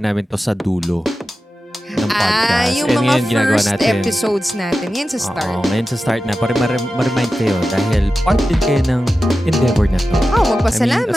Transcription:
0.60 ambient pad F4, kick
0.66 ambient pad C5
0.83 open hi-hat
1.06 snare
1.16 ambient pad G5
1.21 kick
1.29 open hi-hat
1.75 open hi-hat
1.98 snare
2.12 kick
2.20 open hi-hat
2.43 kick
2.66 open hi-hat
2.89 snare
3.12 open hi-hat
3.58 kick, open hi-hat
3.81 snare
4.04 ambient pad A#4, open hi-hat
4.26 ambient pad F5, kick
4.49 open hi-hat
4.65 ambient pad C6
4.72 snare
4.87 kick
4.95 open hi-hat
5.41 open hi-hat
5.64 snare
5.79 kick
5.87 open hi-hat
6.10 kick
6.33 open hi-hat
6.56 snare
6.78 open hi-hat
7.01 snare
7.17 snare
7.24 kick, open hi-hat
7.32 snare
7.47 snare
7.62 snare
7.70 open hi-hat
7.78 snare
7.92 808-style bass F1, ambient pad F4, kick, closed hi-hat, shekere
8.03 ambient pad C5
8.16 open hi-hat, shekere
8.30 808-style bass F1, synth stab A#3 F4 G4 G#4 D#5, kick, shekere
8.39 snare, closed hi-hat, shekere
8.53 808-style bass F1, ambient pad G5, snare
8.61 synth stab A#3 F4 G4 G#4 D#5, open hi-hat, shekere
8.76 kick, shekere
8.84 closed hi-hat, shekere
9.07 808-style bass F2, kick, snare, open hi-hat, shekere
9.22 synth stab A#3 F4 G4 G#4 D#5, closed hi-hat, shekere
9.30 snare, closed hi-hat, shekere
9.53 synth stab A#3 F4 G4 G#4 D#5, open hi-hat, shekere
9.67 closed hi-hat, shekere
9.76 808-style bass F1, kick, closed hi-hat, shekere
9.99 open hi-hat, shekere
10.14 808-style bass F1, synth stab A#3 F4 G4 G#4 D#5, shekere
10.22 snare, closed hi-hat, shekere
10.37 808-style bass F1, snare
10.44 synth stab A#3 F4 G4 G#4 D#5, open hi-hat, shekere
10.59 kick, shekere
10.67 closed hi-hat, shekere

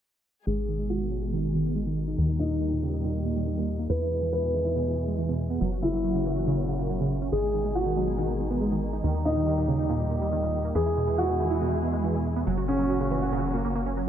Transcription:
0.47 analog synth bass G#1, string section B2 D#3 G#3 D#4 G#4, synth pluck G#3, grand piano G#4
0.57 synth pluck G#4
0.68 synth pluck D#3
0.79 synth pluck G#3
0.90 synth pluck G#3, grand piano F#4
1.00 synth pluck D#3
1.11 synth pluck F#3
1.22 synth pluck G#4
1.32 synth pluck D#3
1.54 synth pluck D#3
1.65 synth pluck B3
1.75 synth pluck G#3
1.86 synth pluck D#3
2.08 synth pluck D#4
2.18 analog synth bass D#2, string section A#2 G3 G4, synth pluck D#3
2.29 synth pluck D#4
2.39 synth pluck A#2, grand piano D#4
2.50 synth pluck D#3
2.61 synth pluck D#3
2.72 synth pluck A#2
2.83 synth pluck C#3
2.93 synth pluck D#4
3.04 synth pluck A#2
3.25 synth pluck A#2
3.36 synth pluck G3
3.47 synth pluck D#3
3.57 synth pluck A#2
3.79 synth pluck A#3
3.89 analog synth bass E2, string section B2 E3 G#3 E4 G#4, synth pluck E3, grand piano B4
4.00 synth pluck E4
4.11 synth pluck B2
4.22 synth pluck E3
4.33 synth pluck E3, grand piano B4
4.43 synth pluck B2
4.54 synth pluck D#3
4.65 synth pluck E4
4.75 synth pluck B2
4.97 synth pluck B2
5.07 synth pluck G#3
5.18 synth pluck E3
5.29 synth pluck B2
5.50 synth pluck B3
5.61 analog synth bass F#1, string section A#2 C#3 F#3 C#4 F#4, synth pluck F#3
5.72 synth pluck F#4
5.82 synth pluck C#3, grand piano E4
5.93 synth pluck F#3
6.04 synth pluck F#3
6.15 synth pluck C#3
6.25 synth pluck E3
6.36 synth pluck F#4
6.47 synth pluck C#3
6.68 synth pluck C#3
6.79 synth pluck A#3
6.90 synth pluck F#3
7.00 synth pluck C#3
7.22 synth pluck C#4
7.32 analog synth bass G#1, string section B2 D#3 G#3 D#4 G#4, synth pluck G#3, grand piano G#4
7.43 synth pluck G#4
7.54 synth pluck D#3
7.65 synth pluck G#3
7.75 synth pluck G#3, grand piano F#4
7.86 synth pluck D#3
7.97 synth pluck F#3
8.08 synth pluck G#4
8.18 synth pluck D#3
8.40 synth pluck D#3
8.50 synth pluck B3
8.61 synth pluck G#3
8.72 synth pluck D#3
8.93 synth pluck D#4
9.04 analog synth bass D#2, string section A#2 G3 G4, synth pluck D#3
9.15 synth pluck D#4
9.25 synth pluck A#2, grand piano D#4
9.36 synth pluck D#3
9.47 synth pluck D#3
9.57 synth pluck A#2
9.68 synth pluck C#3
9.79 synth pluck D#4
9.89 synth pluck A#2
10.11 synth pluck A#2
10.21 synth pluck G3
10.32 synth pluck D#3
10.43 synth pluck A#2
10.64 synth pluck A#3
10.75 analog synth bass E2, string section B2 E3 G#3 E4 G#4, synth pluck E3, grand piano G#4
10.86 synth pluck E4
10.97 synth pluck B2
11.07 synth pluck E3
11.18 synth pluck E3, grand piano F#4
11.29 synth pluck B2
11.40 synth pluck D#3
11.50 synth pluck E4
11.61 synth pluck B2
11.82 synth pluck B2
11.93 synth pluck G#3
12.04 synth pluck E3
12.15 synth pluck B2
12.36 synth pluck B3
12.47 analog synth bass F#1, string section A#2 C#3 F#3 C#4 F#4, synth pluck F#3
12.57 synth pluck F#4
12.68 synth pluck C#3, grand piano C#4
12.79 synth pluck F#3
12.90 synth pluck F#3
13.00 synth pluck C#3
13.11 synth pluck E3
13.22 synth pluck F#4
13.32 synth pluck C#3
13.54 synth pluck A#3
13.65 synth pluck A#3
13.75 synth pluck A#3
13.86 synth pluck C#4
13.97 synth pluck F#3

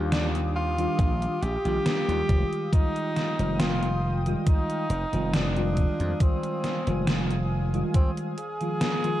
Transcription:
Already playing: slap bass D#2, tine electric piano D#3 G3 D4 F4, analog synth pad G4 F5 D6 D#6
0.12 tenor saxophone D4, snare, closed hi-hat
0.35 closed hi-hat
0.55 tenor saxophone F4
0.78 tine electric piano D#3 G3 D4 F4, closed hi-hat
0.99 slap bass A#1, kick, closed hi-hat
1.22 closed hi-hat
1.42 slap bass A#1, tenor saxophone G4, closed hi-hat
1.64 slap bass A#1, tine electric piano D#3 G3 D4 F4, closed hi-hat
1.86 snare, closed hi-hat
2.08 slap bass D#2, tine electric piano D#3 G3 G#3 F4, closed hi-hat
2.29 slap bass F1, analog synth pad F5 G5, kick, closed hi-hat
2.53 closed hi-hat
2.72 tine electric piano D#3 G3 G#3 F4, tenor saxophone D#4, kick, closed hi-hat
2.96 closed hi-hat
3.16 snare, closed hi-hat
3.39 slap bass F1, tine electric piano D#3 G3 G#3 F4, closed hi-hat
3.60 tenor saxophone F4, snare, closed hi-hat
3.83 closed hi-hat
4.26 tine electric piano D#3 G3 G#3 F4, closed hi-hat
4.47 tenor saxophone D#4, kick, closed hi-hat
4.70 closed hi-hat
4.90 slap bass F1, closed hi-hat
5.12 slap bass F1, tine electric piano D#3 G3 G#3 F4, closed hi-hat
5.34 tenor saxophone D4, snare, closed hi-hat
5.56 tine electric piano D#3 G3 G#3 F4, closed hi-hat
5.77 analog synth pad G#5, kick, closed hi-hat
6.00 slap bass F2, closed hi-hat
6.20 tine electric piano D#3 G3 G#3 F4, tenor saxophone C4, kick, closed hi-hat
6.43 closed hi-hat
6.64 snare, closed hi-hat
6.87 slap bass F1, tine electric piano D#3 G3 G#3 F4, closed hi-hat
7.07 snare, closed hi-hat
7.30 closed hi-hat
7.73 tine electric piano D#3 G3 G#3 F4, closed hi-hat
7.94 tenor saxophone C4, kick, closed hi-hat
8.17 closed hi-hat
8.38 tenor saxophone G#4, closed hi-hat
8.60 tine electric piano D#3 F3 G#3 F4, closed hi-hat
8.81 snare, closed hi-hat
9.04 tine electric piano D#3 F3 G#3 F4, closed hi-hat

